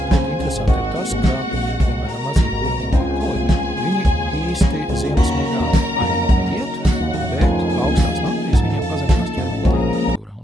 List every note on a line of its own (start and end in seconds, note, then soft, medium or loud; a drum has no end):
0.00 0.63 C#3 medium
0.00 0.65 C#3 medium
0.00 0.63 G#3 medium
0.00 0.64 C4 medium
0.00 0.65 C4 medium
0.00 0.64 F4 medium
0.00 0.65 F4 medium
0.00 0.64 G#4 medium
0.00 0.69 F5 medium
0.00 0.63 G#5 medium
0.11 0.24 C#3 loud
0.11 0.64 C5 medium
0.11 kick loud
0.11 snare loud
0.11 closed hi-hat medium
0.11 high conga medium
0.26 muted conga soft
0.39 0.52 C#2 medium
0.39 open hi-hat medium
0.39 low conga medium
0.54 0.68 G1 medium
0.54 closed hi-hat soft
0.66 0.91 G#1 medium
0.66 2.90 C3 medium
0.66 2.88 D#3 medium
0.66 2.88 G#3 medium
0.66 2.91 G#3 medium
0.66 2.88 C4 medium
0.66 2.90 F#4 medium
0.66 2.89 F#4 medium
0.66 2.06 F#4 medium
0.66 2.06 F#5 medium
0.66 kick loud
0.66 closed hi-hat medium
0.66 low conga medium
0.82 muted conga soft
0.96 open hi-hat medium
0.96 high conga medium
1.11 1.22 G#1 loud
1.11 closed hi-hat soft
1.11 high conga medium
1.24 kick medium
1.24 snare loud
1.24 closed hi-hat medium
1.38 high conga medium
1.51 1.76 A#1 loud
1.51 open hi-hat medium
1.51 high conga medium
1.51 low conga medium
1.68 closed hi-hat medium
1.80 2.03 C2 medium
1.80 kick loud
1.80 closed hi-hat medium
1.80 muted conga soft
2.08 2.91 A#4 medium
2.08 2.91 A#5 medium
2.08 open hi-hat medium
2.24 closed hi-hat medium
2.36 kick loud
2.36 snare loud
2.36 closed hi-hat medium
2.36 high conga medium
2.52 2.62 G#1 medium
2.64 2.77 B1 medium
2.64 open hi-hat medium
2.64 low conga medium
2.80 2.90 C2 medium
2.80 closed hi-hat medium
2.90 3.28 C#2 medium
2.90 4.84 C#3 medium
2.90 5.15 C#3 medium
2.90 4.84 G#3 medium
2.90 4.85 C4 medium
2.90 5.15 C4 medium
2.90 3.00 E4 medium
2.90 5.15 F4 medium
2.90 5.13 G#4 medium
2.90 5.13 G#5 medium
2.90 kick loud
2.90 closed hi-hat medium
2.90 low conga medium
3.00 4.88 F4 medium
3.20 open hi-hat medium
3.20 high conga medium
3.35 3.46 C2 medium
3.35 closed hi-hat soft
3.35 high conga medium
3.49 3.72 C#2 medium
3.49 kick medium
3.49 snare loud
3.49 closed hi-hat medium
3.64 high conga medium
3.77 open hi-hat medium
3.77 high conga medium
3.77 low conga medium
3.92 closed hi-hat medium
4.05 4.28 D#2 medium
4.05 kick loud
4.05 closed hi-hat medium
4.05 muted conga soft
4.20 muted conga soft
4.33 4.56 C#2 medium
4.33 open hi-hat soft
4.49 closed hi-hat soft
4.61 4.73 C#3 medium
4.61 kick loud
4.61 snare loud
4.61 closed hi-hat medium
4.61 muted conga soft
4.61 high conga medium
4.77 muted conga soft
4.88 5.01 C#2 medium
4.88 5.17 C#3 medium
4.88 5.17 G#3 medium
4.88 5.17 C4 medium
4.88 5.17 F4 medium
4.88 open hi-hat medium
4.88 low conga medium
5.04 5.15 D2 medium
5.04 closed hi-hat soft
5.15 5.40 D#2 medium
5.15 10.16 C#3 medium
5.15 7.36 D#3 medium
5.15 7.37 F#3 medium
5.15 7.39 F#3 medium
5.15 7.37 A#3 medium
5.15 7.38 C#4 medium
5.15 9.61 D#4 medium
5.15 7.38 F#4 medium
5.15 6.82 A#4 medium
5.15 6.82 A#5 medium
5.15 kick loud
5.15 crash loud
5.15 muted conga soft
5.15 low conga medium
5.45 open hi-hat medium
5.45 high conga medium
5.60 5.71 D#2 loud
5.60 high conga medium
5.73 kick loud
5.73 snare loud
5.73 closed hi-hat medium
5.73 tambourine medium
5.73 muted conga soft
5.88 muted conga soft
6.00 6.24 F2 loud
6.00 open hi-hat medium
6.00 high conga medium
6.00 low conga medium
6.29 6.52 F#2 loud
6.29 kick loud
6.29 closed hi-hat medium
6.45 snare soft
6.57 open hi-hat medium
6.85 7.41 F#4 medium
6.85 7.41 F#5 medium
6.85 kick loud
6.85 snare loud
6.85 closed hi-hat medium
6.85 tambourine medium
6.85 high conga medium
7.00 7.11 D#2 loud
7.00 muted conga soft
7.13 7.26 D#2 loud
7.13 open hi-hat medium
7.13 low conga medium
7.28 7.39 E2 medium
7.39 7.77 F2 loud
7.39 9.60 D#3 medium
7.39 9.61 F3 medium
7.39 9.61 A3 medium
7.39 9.64 A3 medium
7.39 9.61 C#4 medium
7.39 9.62 F4 medium
7.39 8.52 G#4 medium
7.39 8.52 G#5 medium
7.39 kick loud
7.39 closed hi-hat medium
7.39 muted conga soft
7.39 low conga medium
7.68 open hi-hat medium
7.68 high conga medium
7.84 7.95 C#2 loud
7.84 high conga medium
7.97 8.21 D#2 medium
7.97 kick loud
7.97 snare loud
7.97 closed hi-hat medium
7.97 tambourine medium
7.97 muted conga soft
8.25 open hi-hat medium
8.25 high conga medium
8.25 low conga medium
8.52 8.76 G#2 loud
8.52 9.63 A4 medium
8.52 9.63 A5 medium
8.52 kick loud
8.52 closed hi-hat medium
8.68 snare soft
8.68 muted conga soft
8.81 9.04 F2 medium
8.81 open hi-hat medium
9.09 9.22 F3 medium
9.09 kick loud
9.09 snare loud
9.09 closed hi-hat medium
9.09 tambourine medium
9.09 muted conga soft
9.09 high conga medium
9.25 muted conga soft
9.37 9.49 F2 medium
9.37 open hi-hat medium
9.37 low conga medium
9.51 9.63 A1 medium
9.63 9.89 A#1 loud
9.63 10.16 F3 medium
9.63 10.16 G#3 medium
9.63 10.16 A#3 medium
9.63 10.16 C#4 medium
9.63 9.73 F#4 medium
9.63 10.16 G#4 medium
9.63 10.16 A#4 medium
9.63 10.16 A#5 medium
9.63 kick loud
9.63 closed hi-hat medium
9.63 low conga medium
9.73 10.16 G#4 medium
9.80 muted conga soft
9.93 open hi-hat medium
9.93 high conga medium
10.07 10.16 A#1 loud
10.07 high conga medium